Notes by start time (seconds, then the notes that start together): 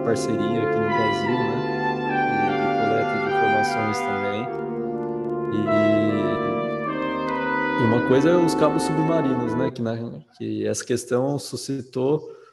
Already playing: D2 C4 F4 G4
0.11 F4
0.49 A4
0.88 B3 G4 B5
1.27 A5
2.08 D4 G5
2.48 F5
3.25 B3 G5
3.67 F5
4.46 D2 A#3 F4
4.87 D4
5.28 F4
5.65 A#3 E4 E5
6.08 D5
6.85 D#2 C4 D#4 C5
7.27 B4
8.10 F#4 A4
9.41 E2 A3 E4 A4 B4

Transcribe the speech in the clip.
parceria aqui no Brasil, né? De, de coleta de informações também. E e uma coisa é os cabos submarinos, né? Que, na, que essa questão suscitou